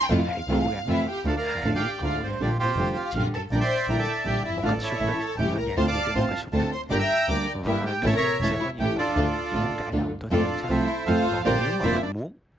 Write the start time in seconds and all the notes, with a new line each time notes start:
0.04 G5
0.10 F2 C3 E3 A3 C4 E4 F4 A4 F5
0.48 C2 C3 E3 A3 C4 E4 F4 A4
0.87 F2 C3 E3 A3 C4 E4 F4 A4 E5
1.08 G4 G5
1.25 D2 D3 A3 D4 F4 A4 D5 F5 A5
1.36 A#4 D5 F5 A#5
1.63 A1 D3 A3 D4 F4 A4 A5
1.74 G4 D5 G5
2.01 D2 D3 A3 D4 F4 F5
2.21 G#1 C4 C5
2.39 A#1 D3 G3 D4 F4 G4 D5
2.59 C4 F4 G4 C5
2.77 F1 D3 G3 D4 G4
2.96 F4 F5
3.14 A#1 D3 G3 D4 G4 F5
3.19 F4
3.34 A4 A5
3.51 A#1 D3 G3 D4 E4 A#4 D5 G5 A#5
3.60 C5 E5 G5 C6
3.88 A#1 D3 G3 D4 E4 A#4 A#5
3.99 A4 D5 E5 A5
4.24 A#1 D3 G3 D4 E4 G4 G5
4.44 G1 E4 E5
4.62 A1 D3 A3 D4 F4 A4 D5 F5
4.83 E4 A4 C#5 E5
5.00 A1 E3 A3 C#4 E4
5.20 A4 A5
5.37 E1 E3 A3 C#4 E4 G4 G5
5.56 C2 A#4 A#5
5.75 D2 D3 A3 C4 D4 F4 C5 F5 A5 C6
5.87 D5 F5 A5 D6
6.14 A1 D3 A3 C4 D4 F4 C5 C6
6.52 D2 D3 A3 C4 D4 F4 A4 C5 A5
6.72 C5 C6
6.89 G1 D3 G3 A#3 D4 G4 A#4 D5 G5 A#5 D6
6.99 E5 G5 A#5 E6
7.28 D2 D3 G3 A#3 D4 G4 A#4 D5 D6
7.65 G1 D3 G3 A#3 D4 E4 G4 A#4 E5
7.85 G4 G5
8.03 A1 E3 A3 C#4 E4 A4 C#5 E5 A5
8.12 A#4 A#5
8.17 C#5 E5
8.41 E1 E3 A3 C#4 E4 A4 A5
8.60 E4 E5
8.79 A1 E3 A3 C#4 E4 G4 A4 G5
8.98 D4 F4 A4 D5
9.16 D2 D3 A3 D4 F4 A4
9.54 A1 D3 A3 D4 F4 A4
9.91 D2 D3 A3 D4 F4 A4
10.31 F2 C3 F3 A3 C4 D4 F4 A4 D5
10.62 F4 F5
10.68 C2 C3 F3 A3 C4 E4 F4 A4 C5 E5
11.06 F2 C3 F3 A3 C4 F4 A4 C5 F5
11.26 G#1
11.44 A#1 D3 A#3 C4 D4 F4 G4 A#4 C5 D5 G5
11.82 F1 D3 A#3 C4 D4 E4 F4 A#4 E5
12.02 D4 D5